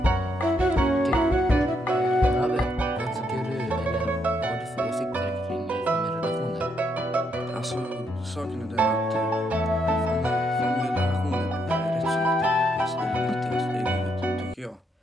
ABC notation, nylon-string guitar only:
X:1
M:2/4
L:1/8
Q:1/4=82
K:Bm
V:1 name="Nylon-string guitar"
F,,2 [^A,CF]2 | B,,2 [B,DF]2 | A,, [A,CE] E,, [A,CE] | B,, [B,DF] F,, [B,DF] |
E, [B,EG] B,, [B,EG] | B,, [B,DF] F,, [B,DF] | A,, [A,CE] E,, [A,CE] | B,, [B,DF] F,, [B,DF] |
E, [B,EG] B,, [B,EG] | B,, [B,DF] F,, [B,DF] |]